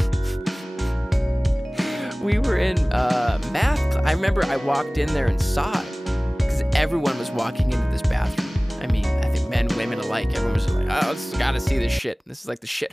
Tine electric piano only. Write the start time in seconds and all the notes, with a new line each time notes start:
Already playing: F#3 C#4 E4 A#4
0.45 F#3 C#4 E4 A#4
0.77 F#3 C#4 E4 A#4
1.11 B2 G#3 C#4 D#4
1.78 B2 G#3 C#4 D#4
2.43 E3 G#3 D#4
3.09 E3 G#3 D#4
3.41 E3 G#3 D#4
3.75 C#3 B3 D#4 E4 F#4
4.42 C#3 B3 D#4 E4 F#4
5.06 F#3 C#4 E4 A#4
5.72 F#3 C#4 E4 A#4
6.05 F#3 C#4 E4 A#4
6.39 B2 G#3 C#4 D#4
7.05 B2 G#3 C#4 D#4
7.70 E3 G#3 D#4
8.37 E3 G#3 D#4
8.69 E3 G#3 D#4
9.02 C#3 B3 D#4 E4 F#4
9.69 C#3 B3 D#4 E4 F#4
10.34 F#3 C#4 E4 A#4
11.00 F#3 C#4 E4 A#4
11.32 F#3 C#4 E4 A#4
11.66 B2 G#3 C#4 D#4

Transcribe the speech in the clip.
we were in uh, math. Cl- I remember I walked in there and saw it because everyone was walking into this bathroom. I mean, I think men, women alike. Everyone was like, "Oh, it's got to see this shit." This is like the shit